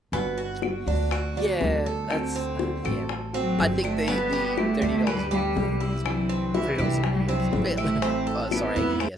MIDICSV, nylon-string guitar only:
0, 0, Header, 1, 3, 480
1, 0, Start_track
1, 0, Key_signature, 1, "major"
1, 0, Tempo, 492611
1, 133, Time_signature, 4, 2, 24, 8
1, 8854, End_track
2, 0, Start_track
2, 0, Title_t, "Nylon-string guitar"
2, 0, Program_c, 0, 24
2, 126, Note_on_c, 0, 55, 59
2, 138, Note_on_c, 0, 59, 58
2, 146, Note_on_c, 0, 66, 62
2, 596, Note_off_c, 0, 55, 0
2, 607, Note_off_c, 0, 59, 0
2, 608, Note_on_c, 0, 55, 45
2, 611, Note_off_c, 0, 66, 0
2, 621, Note_on_c, 0, 59, 44
2, 627, Note_on_c, 0, 66, 45
2, 827, Note_off_c, 0, 66, 0
2, 839, Note_on_c, 0, 66, 67
2, 842, Note_off_c, 0, 55, 0
2, 849, Note_off_c, 0, 59, 0
2, 862, Note_on_c, 0, 59, 46
2, 1077, Note_off_c, 0, 66, 0
2, 1079, Note_off_c, 0, 59, 0
2, 1331, Note_on_c, 0, 66, 60
2, 1351, Note_on_c, 0, 59, 47
2, 1564, Note_off_c, 0, 59, 0
2, 1564, Note_off_c, 0, 66, 0
2, 1565, Note_on_c, 0, 55, 45
2, 1576, Note_on_c, 0, 59, 51
2, 1590, Note_on_c, 0, 66, 54
2, 2041, Note_off_c, 0, 55, 0
2, 2047, Note_off_c, 0, 59, 0
2, 2052, Note_on_c, 0, 50, 62
2, 2054, Note_off_c, 0, 66, 0
2, 2059, Note_on_c, 0, 57, 66
2, 2066, Note_on_c, 0, 60, 73
2, 2076, Note_on_c, 0, 66, 79
2, 2508, Note_off_c, 0, 50, 0
2, 2519, Note_off_c, 0, 57, 0
2, 2519, Note_on_c, 0, 50, 45
2, 2529, Note_off_c, 0, 60, 0
2, 2531, Note_on_c, 0, 57, 43
2, 2532, Note_off_c, 0, 66, 0
2, 2541, Note_on_c, 0, 60, 44
2, 2544, Note_on_c, 0, 66, 45
2, 2752, Note_off_c, 0, 66, 0
2, 2759, Note_off_c, 0, 50, 0
2, 2763, Note_on_c, 0, 66, 70
2, 2765, Note_off_c, 0, 57, 0
2, 2766, Note_off_c, 0, 60, 0
2, 2778, Note_on_c, 0, 60, 62
2, 2790, Note_on_c, 0, 57, 53
2, 3001, Note_off_c, 0, 66, 0
2, 3003, Note_off_c, 0, 57, 0
2, 3005, Note_off_c, 0, 60, 0
2, 3249, Note_on_c, 0, 66, 61
2, 3261, Note_on_c, 0, 60, 54
2, 3269, Note_on_c, 0, 57, 48
2, 3481, Note_off_c, 0, 57, 0
2, 3484, Note_off_c, 0, 66, 0
2, 3488, Note_on_c, 0, 50, 47
2, 3490, Note_off_c, 0, 60, 0
2, 3492, Note_on_c, 0, 57, 44
2, 3504, Note_on_c, 0, 60, 53
2, 3507, Note_on_c, 0, 66, 46
2, 3964, Note_off_c, 0, 50, 0
2, 3966, Note_off_c, 0, 57, 0
2, 3970, Note_on_c, 0, 47, 57
2, 3971, Note_off_c, 0, 60, 0
2, 3973, Note_off_c, 0, 66, 0
2, 3978, Note_on_c, 0, 50, 64
2, 3984, Note_on_c, 0, 55, 71
2, 3991, Note_on_c, 0, 59, 78
2, 3993, Note_on_c, 0, 67, 70
2, 4433, Note_off_c, 0, 50, 0
2, 4444, Note_off_c, 0, 55, 0
2, 4445, Note_off_c, 0, 47, 0
2, 4445, Note_on_c, 0, 50, 41
2, 4455, Note_off_c, 0, 59, 0
2, 4456, Note_off_c, 0, 67, 0
2, 4456, Note_on_c, 0, 55, 48
2, 4468, Note_on_c, 0, 59, 50
2, 4475, Note_on_c, 0, 67, 44
2, 4674, Note_off_c, 0, 67, 0
2, 4682, Note_off_c, 0, 50, 0
2, 4685, Note_off_c, 0, 59, 0
2, 4685, Note_on_c, 0, 67, 73
2, 4687, Note_off_c, 0, 55, 0
2, 4696, Note_on_c, 0, 59, 63
2, 4705, Note_on_c, 0, 55, 59
2, 4709, Note_on_c, 0, 50, 55
2, 4922, Note_off_c, 0, 67, 0
2, 4927, Note_off_c, 0, 59, 0
2, 4929, Note_off_c, 0, 50, 0
2, 4932, Note_off_c, 0, 55, 0
2, 5174, Note_on_c, 0, 67, 62
2, 5186, Note_on_c, 0, 59, 55
2, 5192, Note_on_c, 0, 55, 53
2, 5199, Note_on_c, 0, 50, 48
2, 5392, Note_off_c, 0, 50, 0
2, 5401, Note_off_c, 0, 55, 0
2, 5404, Note_on_c, 0, 50, 43
2, 5406, Note_off_c, 0, 67, 0
2, 5409, Note_off_c, 0, 59, 0
2, 5412, Note_on_c, 0, 55, 49
2, 5421, Note_on_c, 0, 59, 51
2, 5431, Note_on_c, 0, 67, 59
2, 5881, Note_off_c, 0, 50, 0
2, 5882, Note_on_c, 0, 48, 61
2, 5885, Note_off_c, 0, 55, 0
2, 5889, Note_off_c, 0, 59, 0
2, 5892, Note_on_c, 0, 52, 63
2, 5894, Note_off_c, 0, 67, 0
2, 5900, Note_on_c, 0, 62, 73
2, 5908, Note_on_c, 0, 64, 73
2, 6351, Note_off_c, 0, 52, 0
2, 6360, Note_off_c, 0, 48, 0
2, 6363, Note_on_c, 0, 52, 44
2, 6368, Note_off_c, 0, 62, 0
2, 6372, Note_off_c, 0, 64, 0
2, 6374, Note_on_c, 0, 55, 46
2, 6382, Note_on_c, 0, 62, 48
2, 6387, Note_on_c, 0, 64, 50
2, 6593, Note_off_c, 0, 64, 0
2, 6600, Note_off_c, 0, 52, 0
2, 6603, Note_off_c, 0, 62, 0
2, 6605, Note_on_c, 0, 64, 71
2, 6606, Note_off_c, 0, 55, 0
2, 6615, Note_on_c, 0, 62, 63
2, 6621, Note_on_c, 0, 55, 61
2, 6632, Note_on_c, 0, 52, 57
2, 6839, Note_off_c, 0, 52, 0
2, 6841, Note_off_c, 0, 64, 0
2, 6844, Note_off_c, 0, 55, 0
2, 6846, Note_off_c, 0, 62, 0
2, 7092, Note_on_c, 0, 64, 65
2, 7095, Note_on_c, 0, 62, 51
2, 7102, Note_on_c, 0, 55, 54
2, 7111, Note_on_c, 0, 52, 44
2, 7308, Note_off_c, 0, 52, 0
2, 7319, Note_on_c, 0, 52, 49
2, 7321, Note_off_c, 0, 55, 0
2, 7324, Note_off_c, 0, 64, 0
2, 7326, Note_off_c, 0, 62, 0
2, 7332, Note_on_c, 0, 55, 48
2, 7340, Note_on_c, 0, 62, 53
2, 7349, Note_on_c, 0, 64, 58
2, 7791, Note_off_c, 0, 52, 0
2, 7802, Note_on_c, 0, 52, 61
2, 7804, Note_off_c, 0, 55, 0
2, 7807, Note_off_c, 0, 62, 0
2, 7812, Note_off_c, 0, 64, 0
2, 7813, Note_on_c, 0, 57, 75
2, 7817, Note_on_c, 0, 60, 66
2, 7824, Note_on_c, 0, 64, 71
2, 8273, Note_off_c, 0, 52, 0
2, 8281, Note_off_c, 0, 57, 0
2, 8284, Note_on_c, 0, 52, 45
2, 8286, Note_off_c, 0, 60, 0
2, 8289, Note_off_c, 0, 64, 0
2, 8293, Note_on_c, 0, 57, 43
2, 8297, Note_on_c, 0, 60, 46
2, 8306, Note_on_c, 0, 64, 51
2, 8514, Note_off_c, 0, 64, 0
2, 8519, Note_off_c, 0, 52, 0
2, 8524, Note_off_c, 0, 57, 0
2, 8526, Note_off_c, 0, 60, 0
2, 8526, Note_on_c, 0, 64, 70
2, 8541, Note_on_c, 0, 60, 63
2, 8553, Note_on_c, 0, 57, 54
2, 8759, Note_off_c, 0, 57, 0
2, 8760, Note_off_c, 0, 64, 0
2, 8765, Note_off_c, 0, 60, 0
2, 8854, End_track
3, 0, Start_track
3, 0, Title_t, "Muted nylon-string guitar strokes"
3, 1086, Note_on_c, 9, 29, 48
3, 1184, Note_off_c, 9, 29, 0
3, 3009, Note_on_c, 9, 29, 56
3, 3107, Note_off_c, 9, 29, 0
3, 4939, Note_on_c, 9, 29, 50
3, 5036, Note_off_c, 9, 29, 0
3, 6849, Note_on_c, 9, 29, 52
3, 6947, Note_off_c, 9, 29, 0
3, 8766, Note_on_c, 9, 29, 54
3, 8854, Note_off_c, 9, 29, 0
3, 8854, End_track
0, 0, End_of_file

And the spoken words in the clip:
Yeah, that's, uh, yeah. I think the, the $30 a month is $30 a year. fair. uh, sorry, a year,